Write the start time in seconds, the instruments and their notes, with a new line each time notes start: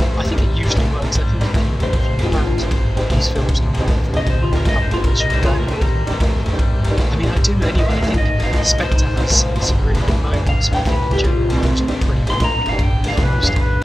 Already playing: electric slide guitar C5
0.00 upright bass F2, clean electric guitar C3 A3, snare
0.24 upright bass F2, clean electric guitar C3 A3, tonewheel organ G4 C5, snare, ride
0.31 tonewheel organ D4 D#4 G4 A#4
0.38 upright bass G#2, clean electric guitar C3 G3, kick, ride
0.63 upright bass G#2, clean electric guitar C3 G3, tonewheel organ G4 A#4, snare, ride
0.70 tonewheel organ D4 D#4 G4 A#4
0.76 upright bass A#2, clean electric guitar C3 A3, kick, snare, ride
1.01 upright bass A#2, clean electric guitar C3 A3, tonewheel organ D4 D#4 G4 A#4, snare, ride
1.15 upright bass G#2, clean electric guitar C3 G3, kick, ride
1.40 upright bass G#2, clean electric guitar C3 G3, tonewheel organ D4 D#4 G4 A#4, snare, ride
1.53 upright bass D#2, clean electric guitar C3 A3, kick, snare, ride
1.78 upright bass E2, clean electric guitar C3 A3, tonewheel organ G4 A#4, snare, ride
1.83 tonewheel organ D4 D#4 G4 A#4, electric slide guitar C5
1.92 upright bass F1, clean electric guitar F2 C3, kick, snare, ride
1.98 electric slide guitar C5
2.18 upright bass F1, clean electric guitar F2 C3, tonewheel organ G4 G#4, snare, ride
2.23 tonewheel organ C4 D#4 G4 G#4, electric slide guitar F4
2.32 upright bass G#1, clean electric guitar F2 D3, kick, snare, ride
2.38 electric slide guitar F4
2.57 clean electric guitar F2 D3, tonewheel organ C4 D#4 G4 G#4, snare, ride
2.63 electric slide guitar C5
2.70 upright bass G#1, clean electric guitar F2 C3, kick, snare, ride
2.96 upright bass G#1, clean electric guitar F2 C3, tonewheel organ C4 D#4 G4 G#4, snare, ride
3.10 upright bass A#1, clean electric guitar F2 D3, kick, snare, ride
3.35 upright bass A#1, clean electric guitar F2 D3, tonewheel organ G4 G#4, snare, ride
3.43 tonewheel organ C4 D#4 G4 G#4
3.48 upright bass D2, clean electric guitar F2 C3, kick, ride
3.73 upright bass D2, clean electric guitar F2 C3, tonewheel organ G4 G#4, snare, ride
3.80 tonewheel organ C4 D#4 G4 G#4
3.87 upright bass D#2, clean electric guitar F2 D3, kick, snare, ride
4.13 upright bass D#2, clean electric guitar F2 D3, tonewheel organ C4 D#4 G4 G#4, electric slide guitar D#5, snare, ride
4.26 upright bass D2, clean electric guitar F2 C3, electric slide guitar C5, kick, snare, ride
4.42 electric slide guitar F4
4.51 upright bass D2, clean electric guitar F2 C3, tonewheel organ C4 D#4 G4 G#4, snare, ride
4.55 electric slide guitar A#4
4.65 upright bass G#1, clean electric guitar F2 D3, electric slide guitar D#5, kick, snare, ride
4.82 electric slide guitar C5
4.90 upright bass G#1, clean electric guitar F2 D3, electric slide guitar F4, tonewheel organ G4 G#4, snare, ride
4.97 tonewheel organ C4 D#4 G4 G#4
5.04 upright bass C2, clean electric guitar C3 G3, electric slide guitar A#4, kick, ride
5.20 electric slide guitar D#5
5.29 upright bass C2, clean electric guitar C3 G3, tonewheel organ G4 A#4, snare, ride
5.33 tonewheel organ D4 D#4 G4 A#4, electric slide guitar C5
5.43 upright bass D#2, clean electric guitar C3 A3, electric slide guitar F4, kick, snare, ride
5.59 electric slide guitar A#4
5.67 clean electric guitar C3 A3, tonewheel organ D4 D#4 G4 C5, snare, ride
5.72 electric slide guitar A#4
5.80 upright bass D#2, clean electric guitar C3 G3, kick, snare, ride
6.06 upright bass D#2, clean electric guitar C3 G3, tonewheel organ D4 D#4 G4 A#4, snare, ride
6.20 upright bass F2, clean electric guitar C3 A3, kick, snare, ride
6.45 upright bass F2, clean electric guitar C3 A3, tonewheel organ G4 A#4, snare, ride
6.53 tonewheel organ D4 D#4 G4 C5
6.58 upright bass G#2, clean electric guitar C3 G3, kick, ride
6.83 upright bass G#2, clean electric guitar C3 G3, tonewheel organ G4 A#4, snare, ride
6.91 tonewheel organ D4 D#4 G4 A#4
6.97 upright bass A#2, clean electric guitar C3 A3, kick, snare, ride
7.22 upright bass A#2, clean electric guitar C3 A3, tonewheel organ D4 D#4 G4 A#4, snare, ride
7.36 upright bass G#2, clean electric guitar C3 G3, kick, snare, ride
7.61 upright bass G#2, clean electric guitar C3 G3, tonewheel organ D4 D#4 G4 C5, snare, ride
7.74 upright bass D#2, clean electric guitar C3 A3, kick, snare
7.79 electric slide guitar F5
7.89 snare
8.00 upright bass D#2, clean electric guitar C3 A3, tonewheel organ G4 A#4, snare
8.07 tonewheel organ D4 D#4 G4 A#4
8.14 upright bass G#1, clean electric guitar G#2 D#3, kick, snare, ride
8.18 electric slide guitar D#5
8.39 upright bass G#1, clean electric guitar G#2 D#3, tonewheel organ F#4 A#4, snare, ride
8.43 tonewheel organ C4 D#4 F#4 A#4, electric slide guitar F5
8.52 upright bass C2, clean electric guitar G#2 F3, kick, snare, ride
8.58 electric slide guitar D#5
8.77 clean electric guitar G#2 F3, tonewheel organ C4 D#4 F#4 A#4, snare, ride
8.83 electric slide guitar C5
8.91 upright bass C2, clean electric guitar G#2 D#3, kick, ride
8.96 electric slide guitar C5
9.16 upright bass C2, clean electric guitar G#2 D#3, tonewheel organ C4 D#4 F#4 C5, snare, ride
9.30 upright bass C2, clean electric guitar G#2 F3, kick, snare, ride
9.55 upright bass F#1, clean electric guitar G#2 F3, tonewheel organ F#4 C5, snare, ride
9.62 tonewheel organ C4 D#4 F#4 C5
9.69 upright bass G1, clean electric guitar G2 D3, kick, snare, ride
9.93 upright bass D#2, clean electric guitar G2 D3, tonewheel organ G#4 B4, snare, ride
10.00 tonewheel organ D4 F4 G#4 B4
10.07 upright bass F2, clean electric guitar G2 E3, kick, snare, ride
10.32 upright bass F2, clean electric guitar G2 E3, tonewheel organ D4 F4 G#4 D5, snare, ride
10.46 upright bass D#2, clean electric guitar G2 D3, electric slide guitar F5, kick, snare, ride
10.71 upright bass D#2, clean electric guitar G2 D3, tonewheel organ D4 F4 G#4 B4, electric slide guitar G5, snare, ride
10.85 upright bass B1, clean electric guitar G2 E3, electric slide guitar B4, kick, snare, ride
11.10 upright bass D2, clean electric guitar G2 E3, electric slide guitar G4, tonewheel organ G#4 D5, snare, ride
11.17 tonewheel organ D4 F4 G#4 B4
11.23 upright bass C2, clean electric guitar C3 G3, electric slide guitar F4, kick, ride
11.49 upright bass C2, clean electric guitar C3 G3, electric slide guitar C4, tonewheel organ G4 A#4, snare, ride
11.55 tonewheel organ D4 D#4 G4 A#4
11.62 upright bass D#2, clean electric guitar C3 A3, kick, snare, ride
11.88 clean electric guitar C3 A3, tonewheel organ D4 D#4 G4 C5, snare, ride
12.01 upright bass F1, clean electric guitar F2 C3, kick, snare, ride
12.26 upright bass G#1, clean electric guitar F2 C3, tonewheel organ D#4 G4 G#4 C5, electric slide guitar C6, snare, ride
12.40 upright bass A#1, clean electric guitar F2 D3, kick, snare, ride
12.44 electric slide guitar A#5
12.65 upright bass G#1, clean electric guitar F2 D3, tonewheel organ G#4 C5, electric slide guitar F5, snare, ride
12.72 tonewheel organ D#4 G4 G#4 D5
12.79 upright bass G1, clean electric guitar G2 D3, kick, ride
12.83 electric slide guitar G5
13.04 upright bass D#2, clean electric guitar G2 D3, tonewheel organ G#4 B4, snare, ride
13.08 tonewheel organ D4 F4 G#4, electric slide guitar F5
13.12 tonewheel organ D5
13.17 upright bass F2, clean electric guitar G2 E3, kick, snare, ride
13.22 electric slide guitar B4
13.43 upright bass F2, clean electric guitar G2 E3, tonewheel organ D4 F4 G#4 B4, snare, ride
13.47 electric slide guitar F5
13.56 upright bass D#2, clean electric guitar G2 D3, kick, snare, ride
13.61 electric slide guitar B4